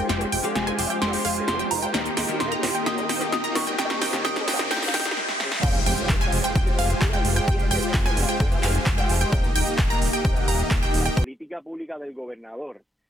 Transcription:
Already playing: G#3 G5, riser
0.09 F1 F3 G#3 C4 F4 G4 C5 G5, snare, closed hi-hat
0.21 closed hi-hat
0.32 F1 G#3 F4 G4 C5 G5, open hi-hat
0.43 F3 G#3 C4 G4, closed hi-hat
0.55 F1 G#5, snare, closed hi-hat
0.67 G#3 F4 G4 C5 G#5, closed hi-hat
0.78 F1 F3 G#3 C4 G4, open hi-hat
0.90 G#3 F4 G4 C5 G5, closed hi-hat
1.02 F1 G#3 F4 G4 C5 G5 C6, snare, closed hi-hat
1.12 F3 G#3 C4 G4, open hi-hat
1.25 F1 G#3 F4 G4 C5 F5 G#5, open hi-hat
1.36 closed hi-hat
1.47 F1 F3 G#3 C4 G4 C6, snare, closed hi-hat
1.59 G#3 F4 G4 C5 G5, closed hi-hat
1.71 F1 A#5, open hi-hat
1.82 G#3 F4 G4 C5 G5, closed hi-hat
1.93 D#1 D#3 G3 A#3 D#4 G4 D#5 G5, snare, closed hi-hat
2.06 closed hi-hat
2.17 D#1 A#3 D#4 G4 D#5 G5, snare, open hi-hat
2.28 D#3 G3 A#3 G4, closed hi-hat
2.40 D#1 C6, snare, closed hi-hat
2.52 A#3 D#4 G4 D#5 A#5, closed hi-hat
2.62 D#1 D#3 G3 A#3 G4, snare, open hi-hat
2.75 A#3 D#4 G4 D#5 G5, closed hi-hat
2.85 D#1 D#3 G3 A#3 D#4 G4 D#5 G5 D#6, snare, closed hi-hat
2.98 closed hi-hat
3.09 D#1 A#3 D#4 G4 D#5 G5, snare, open hi-hat
3.20 D#3 G3 A#3 G4, closed hi-hat
3.32 D#1 D#6, snare, closed hi-hat
3.44 A#3 D#4 G4 D#5 A#5, closed hi-hat
3.55 D#1 D#3 G3 A#3 G4 C#6, snare, open hi-hat
3.67 A#3 D#4 G4 D#5 G5, closed hi-hat
3.78 D#1 D#3 G3 A#3 C4 D#4 G4 D#5 G5, snare, closed hi-hat, noise sweep
3.90 snare, closed hi-hat
4.02 D#1 A#3 D#4 G4 D#5 G5, snare, open hi-hat
4.13 D#3 G3 A#3 G4, snare, closed hi-hat
4.24 D#1 D#3 G3 A#3 D#4 G4 D#5 G5 D#6, snare, closed hi-hat
4.36 snare, closed hi-hat
4.48 D#1 A#3 D#4 G4 D#5 G5, snare, open hi-hat
4.58 D#3 G3 A#3 G4, snare, closed hi-hat
4.70 D#1 D#3 G3 A#3 D#4 G4 D#5 G5 G6, snare, closed hi-hat
4.77 snare
4.82 snare, open hi-hat
4.88 snare
4.93 D#1 D#3 G3 A#3 D#4 G4 D#5 G5, snare, open hi-hat
5.00 snare
5.05 snare, closed hi-hat
5.11 snare
5.17 snare
5.29 snare
5.40 snare
5.52 snare
5.63 F1 G#3 F4 G4 C5 G5, kick, closed hi-hat, crash, impact
5.75 closed hi-hat
5.86 F1 G#3 F4 G4 C5 G5, open hi-hat
5.98 closed hi-hat
6.09 F1, kick, clap, closed hi-hat
6.21 G#3 F4 G4 C5 G#5, closed hi-hat
6.32 F1, open hi-hat
6.44 G#3 F4 G4 C5 G5, closed hi-hat
6.55 F1 G#3 F4 G4 C5 G5, kick, closed hi-hat
6.67 closed hi-hat
6.79 F1 G#3 F4 G4 C5 F5 G#5, open hi-hat
6.90 closed hi-hat
7.02 F1, kick, clap, closed hi-hat
7.13 G#3 F4 G4 C5 G5, closed hi-hat
7.25 F1, open hi-hat
7.36 G#3 F4 G4 C5 G5, closed hi-hat
7.48 F1 G4 G5, kick, closed hi-hat
7.59 closed hi-hat
7.71 F1 G#3 F4 G4 C5 G5, open hi-hat
7.82 closed hi-hat
7.94 F1, kick, clap, closed hi-hat
8.05 G#3 F4 G4 C5 G#5, closed hi-hat
8.17 F1, open hi-hat
8.29 G#3 F4 G4 C5 G5, closed hi-hat
8.40 F1 G#3 F4 G4 C5 G5, kick, closed hi-hat
8.52 closed hi-hat
8.63 F1 G#3 F4 G4 C5 F5 G#5, clap, open hi-hat
8.75 closed hi-hat
8.86 F1, kick, clap, closed hi-hat
8.98 G#3 F4 G4 C5 G5, closed hi-hat
9.09 F1, open hi-hat
9.21 G#3 F4 G4 C5 G5, closed hi-hat
9.32 D#1 D#3 A#3 D#4 G4 D#5 G5, kick, closed hi-hat
9.44 closed hi-hat
9.56 D#1 A#3 D#4 G4 D#5 G5, open hi-hat
9.67 closed hi-hat
9.79 D#1, kick, clap, closed hi-hat
9.90 A#3 D#4 G4 D#5 A#5, closed hi-hat
10.02 D#1, open hi-hat
10.13 A#3 D#4 G4 D#5 G5, closed hi-hat
10.25 D#1 A#3 D#4 G4 D#5 G5, kick, closed hi-hat
10.36 closed hi-hat
10.48 D#1 A#3 D#4 G4 D#5 A#5, open hi-hat
10.59 closed hi-hat
10.71 D#1, kick, clap, closed hi-hat
10.82 A#3 D#4 G4 D#5 G5, closed hi-hat
10.94 D#1, open hi-hat
11.06 A#3 D#4 G4 D#5 G5, closed hi-hat
11.17 D#1 D#4 G4 D#5 G5, kick, closed hi-hat

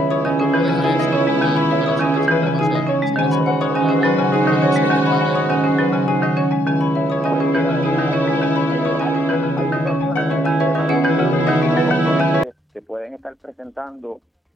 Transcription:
Already playing: C#2 B3 E4 C#5 E5
0.11 C#5 D#6
0.25 D#3 C#4 D#5 G#5
0.40 C#4 G#4
0.54 E3 B4
0.69 C#3 G#5
0.84 D#4 G#4 G#5
0.99 D#5
1.12 C#4 C#5
1.27 G#3 G#5
1.41 D#3 C#4 G#5
1.56 C#5 B5
1.71 C#5 E5
1.86 C#5 D#6
1.99 D#3 C#4 D#5 G#5
2.14 C#4 G#4
2.28 E3 B4
2.43 C#3 G#5
2.59 D#4 G#4 G#5
2.75 D#5
2.87 C#4 C#5
3.02 G#3 G#5
3.16 G#2 D#3 C#4 F#4 G#5
3.31 C#5 B5
3.46 C#5 F#5
3.61 C#5 D#6
3.74 D#3 C#4 D#5 G#5
3.89 C#4 G#4
4.03 F#3 B4
4.18 C#3 G#5
4.32 D#4 G#4 G#5
4.47 D#3 D#5
4.62 C#4 C#5
4.76 G#3 G#5
4.90 D#3 C#4 G#5
5.05 C#5 B5
5.21 C#5 F#5
5.35 C#5 D#6
5.49 D#3 C#4 D#5 G#5
5.64 C#4 G#4
5.79 F#3 B4
5.93 C#3 G#5
6.08 D#4 G#4 G#5
6.22 D#3 D#5
6.36 C#4 C#5
6.51 G#3 G#5
6.66 C#2 D#3 B3 C#4 E4 G#5
6.81 C#5 B5
6.95 C#5 E5
7.10 C#5 D#6
7.24 D#3 C#4 D#5 G#5
7.40 C#4 G#4
7.55 E3 B4
7.69 C#3 G#5
7.83 D#4 G#4 G#5
7.98 D#3 D#5
8.12 C#4 C#5
8.28 G#3 G#5
8.42 D#3 C#4 G#5
8.56 C#5 B5
8.70 C#5 E5
8.85 C#5 D#6
8.99 D#3 C#4 D#5 G#5
9.14 C#4 G#4
9.29 E3 B4
9.43 C#3 G#5
9.58 D#4 G#4 G#5
9.72 D#3 D#5
9.86 C#4 C#5
10.01 G#3 G#5
10.15 C#2 D#3 B3 E4 F#5
10.30 C#4 C#5 E5
10.45 D#3 E4 E5 G#5
10.60 B4 C#5 E5
10.75 D#3 E4 D#5 C#6
10.89 B3 C#4 G#4 F#5
11.04 E3 B4
11.08 E4
11.18 C#3 F#4 F#5
11.33 E3 G#4
11.38 E4
11.47 D#3 D#4 D#5 F#5
11.61 B3 C#5 E5
11.68 E4
11.76 F#3 B4 F#5
11.90 D#3 F#5
11.98 E4
12.05 C#4 C#5 E5
12.19 D#3 E5 G#5
12.29 E4
12.34 B4 C#5 E5

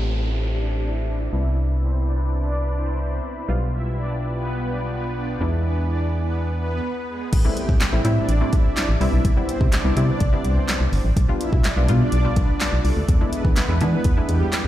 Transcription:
Already playing: A1 A3 C4 G4 C5 A5, downlifter
1.32 C2 B3 C4 E4 B4 B5
3.48 B1 G3 B3 F4 B4 G5
5.41 E2 G#3 D4 E4 D5 G#5
7.33 A1, kick, closed hi-hat, crash
7.45 G3 A3 C4 E4
7.57 closed hi-hat
7.69 A2, kick
7.81 snare, clap, closed hi-hat
7.93 A1 G3 A3 C4 E4
8.05 A2 G3 A3 C4 E4, closed hi-hat
8.29 A1, closed hi-hat
8.41 G3 A3 C4 E4
8.53 A1, kick, closed hi-hat
8.77 snare, clap, closed hi-hat
8.89 A1
9.01 C2 G3 B3 C4 E4, open hi-hat
9.13 B1
9.25 C2, kick, closed hi-hat
9.37 G3 B3 C4 E4
9.49 closed hi-hat
9.61 C3, kick
9.73 snare, clap, closed hi-hat
9.85 C2 G3 B3 C4 E4
9.97 C3 G3 B3 C4 E4, closed hi-hat
10.20 C2, kick, closed hi-hat
10.33 G3 B3 C4 E4
10.45 C2, closed hi-hat
10.68 snare, clap, closed hi-hat
10.81 C2
10.92 G1, open hi-hat
11.05 A1
11.17 B1, kick, closed hi-hat
11.28 G3 B3 D4 F4
11.41 closed hi-hat
11.53 B2, kick
11.64 snare, clap, closed hi-hat
11.77 B1 G3 B3 D4 F4
11.88 B2 G3 B3 D4 F4, closed hi-hat
12.12 B1, closed hi-hat
12.24 G3 B3 D4 F4
12.36 B1, kick, closed hi-hat
12.61 snare, clap, closed hi-hat
12.73 B1
12.85 C2, open hi-hat
12.97 D2
13.09 E2, kick, closed hi-hat
13.21 G#3 B3 D4 E4
13.33 closed hi-hat
13.45 E3, kick
13.57 snare, clap, closed hi-hat
13.69 E2 G#3 B3 D4 E4
13.81 E3 G#3 B3 D4 E4, closed hi-hat
14.04 E2, kick, closed hi-hat
14.17 G#3 B3 D4 E4
14.29 E2, closed hi-hat
14.53 snare, clap, closed hi-hat
14.65 E2

